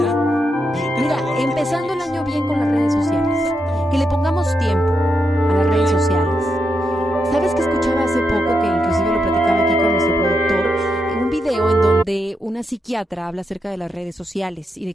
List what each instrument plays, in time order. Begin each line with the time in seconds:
Already playing: bass clarinet G2, tenor saxophone A#3
0.01 clarinet D4 F5
0.27 clarinet G5
0.52 bass clarinet C3, tenor saxophone C4, clarinet E4 G5
0.78 clarinet C6
1.04 clarinet G5
1.28 clarinet C6
1.53 clarinet G5
1.77 clarinet C6
2.02 bass clarinet G2, tenor saxophone C4, clarinet G5
2.28 clarinet C6
2.53 tenor saxophone D4, clarinet G5
2.78 clarinet C6
3.02 tenor saxophone E4, clarinet E5 G5
3.27 clarinet C6
3.50 bass clarinet F2, clarinet D5 A5
4.46 clarinet C5
4.68 clarinet A4
4.91 tenor saxophone D4, clarinet A#4
5.36 clarinet A4
6.25 bass clarinet E2, tenor saxophone C4, clarinet G4
7.15 clarinet D5
7.58 tenor saxophone E4, clarinet C5 C6
8.46 clarinet F5
8.90 bass clarinet E2, clarinet E5 C6
9.33 clarinet F5
9.57 clarinet E5
9.79 clarinet D5
10.23 tenor saxophone G4, clarinet C5
10.65 clarinet A#4
11.53 bass clarinet F2, tenor saxophone F4, clarinet A4 C6